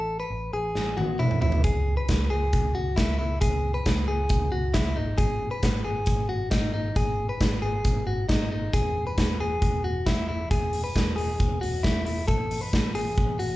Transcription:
Already playing: A1 A4
0.20 B4
0.30 A1
0.53 A1 G#4
0.75 A1, snare
0.97 A1 F#4, high tom
1.19 A1 E4, mid tom
1.31 mid tom
1.41 A1 E4, floor tom
1.52 floor tom
1.64 C#2 G#4, kick, closed hi-hat
1.97 B4
2.09 C#2, kick, snare, closed hi-hat
2.30 C#2 G#4
2.53 C#2, kick, closed hi-hat
2.75 C#2 F#4
2.96 C#2 E4, kick, snare, closed hi-hat
3.19 C#2 E4
3.41 C#2 G#4, kick, closed hi-hat
3.74 B4
3.86 C#2, kick, snare, closed hi-hat
4.08 C#2 G#4
4.29 C#2, kick, closed hi-hat
4.52 C#2 F#4
4.74 C#2 E4, kick, snare, closed hi-hat
4.96 G#1 D#4
5.18 G#4, kick, closed hi-hat
5.51 B4
5.63 G#1, kick, snare, closed hi-hat
5.85 G#1 G#4
6.06 G#1, kick, closed hi-hat
6.29 G#1 F#4
6.51 G#1 D#4, kick, snare, closed hi-hat
6.74 G#1 D#4
6.96 G#1 G#4, kick, closed hi-hat
7.29 B4
7.41 G#1, kick, snare, closed hi-hat
7.62 G#1 G#4
7.85 G#1, kick, closed hi-hat
8.06 G#1 F#4
8.29 G#1 D#4, kick, snare, closed hi-hat
8.52 G#1 D#4
8.73 E1 G#4, kick, closed hi-hat
9.07 B4
9.18 E1, kick, snare, closed hi-hat
9.40 E1 G#4
9.62 E1, kick, closed hi-hat
9.84 E1 F#4
10.06 E1 E4, kick, snare, closed hi-hat
10.29 E1 E4
10.51 E1 G#4, kick, closed hi-hat
10.73 open hi-hat
10.84 B4
10.96 E1, kick, snare, closed hi-hat
11.16 E1 G#4, open hi-hat
11.40 E1, kick, closed hi-hat
11.61 E1 F#4, open hi-hat
11.83 E1 E4, kick, snare, closed hi-hat
12.05 E1 E4, open hi-hat
12.28 A1 A4, kick, closed hi-hat
12.51 open hi-hat
12.61 B4
12.73 A1, kick, snare, closed hi-hat
12.95 A1 G#4, open hi-hat
13.18 A1, kick, closed hi-hat
13.39 A1 F#4, open hi-hat

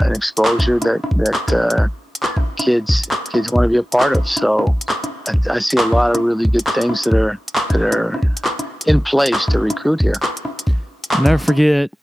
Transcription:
0.00 kick
0.15 closed hi-hat
0.37 closed hi-hat
0.45 clap
0.59 kick, cross-stick, closed hi-hat
0.82 cross-stick, closed hi-hat
1.04 cross-stick
1.11 kick
1.26 closed hi-hat
1.34 clap
1.48 kick, cross-stick, closed hi-hat
1.70 closed hi-hat
1.78 kick
2.15 closed hi-hat
2.23 clap
2.37 kick, cross-stick
2.59 cross-stick, closed hi-hat
2.89 kick
3.03 closed hi-hat
3.11 clap
3.26 closed hi-hat
3.34 cross-stick
3.48 closed hi-hat
3.56 kick
3.92 closed hi-hat
4.00 clap
4.15 kick, cross-stick, closed hi-hat
4.37 cross-stick, closed hi-hat
4.59 cross-stick
4.67 kick
4.81 closed hi-hat
4.89 clap
5.04 cross-stick, closed hi-hat
5.26 closed hi-hat
5.34 kick
5.70 closed hi-hat
5.78 clap
5.92 kick, cross-stick
6.15 cross-stick, closed hi-hat
6.45 kick
6.59 closed hi-hat
6.67 clap
6.81 closed hi-hat
6.89 cross-stick
7.03 closed hi-hat
7.12 kick
7.48 closed hi-hat
7.56 clap
7.70 kick, cross-stick, closed hi-hat
7.92 cross-stick, closed hi-hat
8.14 cross-stick
8.23 kick
8.37 closed hi-hat
8.45 clap
8.59 cross-stick, closed hi-hat
8.81 closed hi-hat
8.89 kick
9.26 closed hi-hat
9.33 clap
9.48 kick, cross-stick
9.70 cross-stick, closed hi-hat
10.00 kick
10.14 closed hi-hat
10.22 clap
10.37 closed hi-hat
10.45 cross-stick
10.59 closed hi-hat
10.67 kick
11.04 closed hi-hat
11.11 clap
11.26 kick, cross-stick, closed hi-hat
11.48 cross-stick, closed hi-hat

